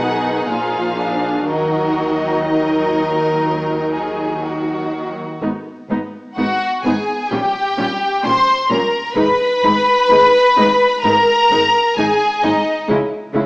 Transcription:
Already playing: B1 B2 D#4 G#4 F#5
0.02 D#3
0.49 A#1 A#2 F3 F4 F5
0.99 D4
1.47 D#2 D#3 F#3 D#4 F#4 A#4 D#5
2.46 A#4
3.95 G#4
4.43 F#4
5.41 G#1 G#2 B3 D#4
5.90 G#1 G#2 B3 D#4
6.36 G#1 G#2 B3 D#4 F#4 F#5
6.84 G#1 G#2 B3 D#4 G#4 G#5
7.31 A#1 A#2 G3 C#4 G4 G5
7.78 A#1 A#2 G3 C#4
8.23 A#1 A#2 G3 C#4 C5 C6
8.70 A#1 A#2 G3 C#4 A#4 A#5
9.15 G#1 G#2 G#3 D#4 B4 B5
9.63 G#1 G#2 G#3 D#4
10.10 G#1 G#2 G#3 D#4
10.57 G#1 G#2 G#3 D#4
11.03 G#1 G#2 G#3 D#4 A#4 A#5
11.50 G#1 G#2 G#3 D#4
11.97 G#1 G#2 G#3 D#4 G#4 G#5
12.43 G#1 G#2 G#3 D#4 D#5
12.88 C#2 C#3 G#3 E4
13.33 C#2 C#3 G#3 E4

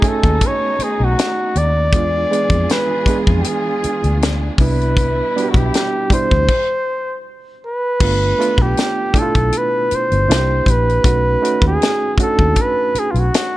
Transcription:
Already playing: A3 B3 C#4 D#4 F#4 G#4
0.02 A3 C#4 D#4 G#5, muted fingered electric bass stroke, kick, closed hi-hat
0.08 A4
0.23 D#2, kick, closed hi-hat
0.41 kick, closed hi-hat
0.47 C#5
0.79 muted fingered electric bass stroke, closed hi-hat
0.83 G#4
1.00 B1
1.04 F#4
1.19 snare, closed hi-hat
1.56 D#2 D5, closed hi-hat
1.92 E2 E3 G#3 B3 D4 F4 G#4, kick, closed hi-hat
2.31 G#3 B3 D4 G#4, closed hi-hat
2.50 F2, kick, closed hi-hat
2.69 B4, snare, closed hi-hat
3.06 G#3 B3 D4 G#4, muted fingered electric bass stroke, kick, closed hi-hat
3.27 F2, kick
3.40 G4
3.44 G#4, closed hi-hat
3.84 muted fingered electric bass stroke, closed hi-hat
4.04 D2, closed hi-hat
4.22 snare, closed hi-hat
4.58 C2 B2 G3 B3 D4 E4 B4, kick, open hi-hat
4.81 closed hi-hat
4.97 kick, closed hi-hat
5.36 G3 B3 D4 F#4, closed hi-hat
5.44 G4
5.50 F#4, kick
5.55 B1 G4, closed hi-hat
5.74 snare, closed hi-hat
6.10 B2 G3 D4 E4 C5, muted fingered electric bass stroke, kick, closed hi-hat
6.31 D2, kick
6.49 kick, crash
7.67 B4
8.00 G1 A3 B3 D4 F4, kick, crash
8.39 A3 B3 D4 F4, closed hi-hat
8.58 B1, kick
8.62 G4
8.77 snare, closed hi-hat
9.14 B2 A3 D4 E4, muted fingered electric bass stroke, kick, closed hi-hat
9.19 F4 A4
9.35 B1, kick, closed hi-hat
9.53 closed hi-hat
9.58 B4
9.91 muted fingered electric bass stroke, closed hi-hat
9.95 C5
10.12 G1, closed hi-hat
10.28 C2 A#3 D4 E4 F4, snare, closed hi-hat
10.36 G4
10.66 A#1 B4, kick, closed hi-hat
10.89 closed hi-hat
11.04 B1 A3 C#4 D#4 F#4, kick, closed hi-hat
11.42 A3 C#4 D#4 F#4, closed hi-hat
11.62 D#2, kick
11.67 G#4
11.82 snare, closed hi-hat
12.18 A3 C#4 D4 F#4, muted fingered electric bass stroke, kick, closed hi-hat
12.22 A4
12.26 D#4
12.39 D#2, kick
12.56 kick, closed hi-hat
12.62 B4
12.95 muted fingered electric bass stroke, closed hi-hat
12.99 G#4
13.11 B1 F4
13.15 F#4, closed hi-hat
13.34 snare, closed hi-hat

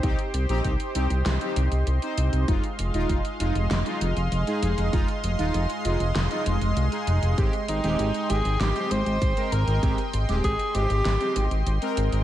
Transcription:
Already playing: G4 C5 D#5 C6
0.03 C2 C4 D#4 G4, kick, closed hi-hat
0.19 closed hi-hat
0.34 C2, closed hi-hat
0.49 A#1 C4 D#4 G4, closed hi-hat
0.64 C2, kick, closed hi-hat
0.80 closed hi-hat
0.95 C2 C4 D#4 G4, closed hi-hat
1.10 C2, closed hi-hat
1.26 C2, snare, closed hi-hat
1.41 C4 D#4 G4, closed hi-hat
1.56 C2, closed hi-hat
1.72 C2, closed hi-hat
1.87 C2, closed hi-hat
2.02 C4 D#4 C5, closed hi-hat
2.18 C2, closed hi-hat
2.33 C2, closed hi-hat
2.48 F1 G#3 D#4 F4 F5, kick, closed hi-hat
2.64 closed hi-hat
2.79 F1, closed hi-hat
2.94 D#1 G#3 D#4 F4, closed hi-hat
3.09 F1, kick, closed hi-hat
3.25 closed hi-hat
3.40 F1 G#3 D#4 F4, closed hi-hat
3.55 F1, closed hi-hat
3.71 F1, snare, closed hi-hat
3.86 G#3 D#4 F4, closed hi-hat
4.01 F1, closed hi-hat
4.17 F1, closed hi-hat
4.32 F1, closed hi-hat
4.47 G#3 D#4 G#4, closed hi-hat
4.63 F1, closed hi-hat
4.78 F1, closed hi-hat
4.93 F1 G#3 D#4 F4, kick, closed hi-hat
5.08 closed hi-hat
5.24 F1, closed hi-hat
5.39 D#1 G#3 D#4 F4, closed hi-hat
5.54 F1, closed hi-hat
5.70 closed hi-hat
5.85 F1 G#3 D#4 F4, closed hi-hat
6.00 F1, closed hi-hat
6.15 F1, snare, closed hi-hat
6.31 G#3 D#4 F4, closed hi-hat
6.46 F1, closed hi-hat
6.61 F1, closed hi-hat
6.77 C2, closed hi-hat
6.92 G#3 D#4 G#4, closed hi-hat
7.07 F1, closed hi-hat
7.23 F1, closed hi-hat
7.38 G#1 G#3 C4 G4 G5, kick, closed hi-hat
7.53 closed hi-hat
7.68 G#1 D#4, closed hi-hat
7.84 D#1 G#3 C4 G4, closed hi-hat
7.99 G#1, closed hi-hat
8.14 closed hi-hat
8.30 G#1 G#3 C4 G4 G#4, closed hi-hat
8.45 G#1, closed hi-hat
8.60 G#1 G4, snare, closed hi-hat
8.76 G#3 C4 G4, closed hi-hat
8.91 G#1 C5, closed hi-hat
9.06 G#1, closed hi-hat
9.22 G#1, kick, closed hi-hat
9.37 G#3 C4 A#4, closed hi-hat
9.52 G#1 A#4, closed hi-hat
9.68 G#1, closed hi-hat
9.83 G#1 G#3 C4 G4, kick, closed hi-hat
9.98 closed hi-hat
10.13 G#1, closed hi-hat
10.29 D#1 G#3 C4 G4, closed hi-hat
10.44 G#1 G#4, kick, closed hi-hat
10.59 closed hi-hat
10.75 G#1 G#3 C4 G4, closed hi-hat
10.90 G#1, closed hi-hat
11.05 G#1, snare, closed hi-hat
11.21 G#3 C4 G4, closed hi-hat
11.36 G#1, closed hi-hat
11.51 G#1, closed hi-hat
11.67 G#1, closed hi-hat
11.82 G#3 C4 A#4, closed hi-hat
11.97 G#1, closed hi-hat
12.12 G#1, closed hi-hat

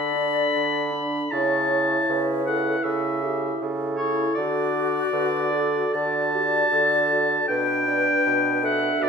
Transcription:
Already playing: D3 D4 A4 D5 B5
0.16 D4
0.55 D3
0.93 D4
1.31 C#3 E4 C#5 A5
1.71 E4
2.09 C#3 B4
2.46 E4 A4 F#5
2.83 C#3 A4 E5
3.23 E4 G4
3.62 C#3 A4
3.97 E4 C#5
4.35 D3 F#4 D5
4.75 F#4
5.12 D3 B4
5.52 F#4 A4
5.93 D3 F#4 D5 A5
6.34 F#4 G4
6.72 D3 A4
7.12 F#4
7.48 B2 D4 B4 G5
7.88 D4 D5
8.26 B2 B4
8.63 D4 A4 E5 F#5
9.00 B2 F#4 D5

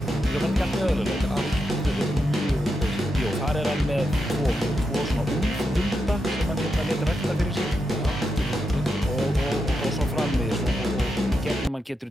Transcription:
0.06 A#1 A#2 D3, snare
0.23 C2 C3 G3 C4, kick, open hi-hat
0.39 C2 C3 G3, snare
0.56 C2 C3 G3 C4, kick, open hi-hat
0.71 C2 C3 G3, snare
0.88 C2 C3 G3, kick, open hi-hat
1.03 C2 C3 G3 C4, snare
1.20 C2 C3 G3, kick, open hi-hat
1.37 G1 G2 D3 G3, snare
1.52 G1 G2 D3 G3, kick, open hi-hat
1.69 G1 G2 D3, snare
1.84 G1 G2 D3 G3, kick, open hi-hat
2.00 G1 G2 D3, snare
2.16 G1 G2 D3, kick, open hi-hat
2.32 G1 G2 D3 G3, snare
2.48 G1 G2 D3, kick, open hi-hat
2.65 G1 G2 D3, snare
2.81 G1 G2 D3 G3, kick, open hi-hat
2.98 G1 G2 D3, snare
3.15 G1 G2 D3 G3, kick, open hi-hat
3.30 G1 G2 D3, snare
3.47 G1 G2 D3, kick, open hi-hat
3.63 G1 G2 D3 G3, snare
3.80 G1 G2 D3, kick, snare
3.97 G1 G2 D3, snare
4.13 A#1 A#2 D3 F3, kick, open hi-hat
4.28 A#1 A#2 D3, snare
4.45 A#1 A#2 D3 F3, kick, open hi-hat
4.61 A#1 A#2 D3, snare
4.78 A#1 A#2 D3, kick, open hi-hat
4.94 A#1 A#2 D3 F3, snare
5.10 A#1 A#2 D3, kick, open hi-hat
5.27 A#1 A#2 D3, snare
5.42 C2 C3 G3 C4, kick, open hi-hat
5.59 C2 C3 G3, snare
5.75 C2 C3 G3 C4, kick, open hi-hat
5.92 C2 C3 G3, snare
6.08 C2 C3 G3, kick, open hi-hat
6.25 C2 C3 G3 C4, snare
6.41 C2 C3 G3, kick, open hi-hat
6.57 G1 G2 D3 G3, snare
6.73 G1 G2 D3 G3, kick, open hi-hat
6.90 G1 G2 D3, snare
7.06 G1 G2 D3 G3, kick, open hi-hat
7.22 G1 G2 D3, snare
7.39 G1 G2 D3, kick, open hi-hat
7.55 G1 G2 D3 G3, snare
7.71 G1 G2 D3, kick, open hi-hat
7.88 G1 G2 D3, snare
8.04 G1 G2 D3 G3, kick, open hi-hat
8.22 G1 G2 D3, snare
8.36 G1 G2 D3, kick, open hi-hat
8.40 G3
8.53 G1 G2 D3, snare
8.68 G1, kick, open hi-hat
8.73 G2 D3
8.86 G1 G2 D3 G3, snare
9.02 G1 G2 D3, kick, open hi-hat
9.18 G1 G2 D3, snare
9.35 A#1 A#2 D3 F3, kick, open hi-hat
9.52 A#1 A#2 D3, snare
9.67 A#1 A#2 D3 F3, kick, open hi-hat
9.84 A#1 A#2 D3, snare
10.00 A#1 A#2 D3, kick, open hi-hat
10.18 A#1 A#2 D3 F3, snare
10.34 A#1 A#2 D3, kick, open hi-hat
10.50 A#1 A#2 D3, snare
10.66 C2 C3 G3 C4, kick, open hi-hat
10.83 C2 C3 G3, snare
10.98 C2 C3 G3 C4, kick, open hi-hat
11.16 C2 C3 G3, snare
11.32 C2 C3 G3, kick, open hi-hat
11.47 C2 C3 G3 C4, snare
11.64 F1 C3 G3

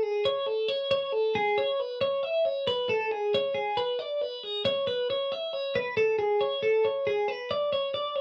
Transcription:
0.03 G#4
0.25 C#5
0.46 A4
0.68 C#5
0.91 C#5
1.13 A4
1.35 G#4
1.58 C#5
1.80 B4
2.01 C#5
2.23 E5
2.45 C#5
2.67 B4
2.89 A4
3.11 G#4
3.34 C#5
3.54 G#4
3.77 B4
3.99 D5
4.22 B4
4.43 G#4
4.65 C#5
4.87 B4
5.10 C#5
5.32 E5
5.53 C#5
5.75 B4
5.97 A4
6.19 G#4
6.41 C#5
6.63 A4
6.85 C#5
7.07 G#4
7.28 B4
7.51 D5
7.73 C#5
7.94 D5
8.16 C#5

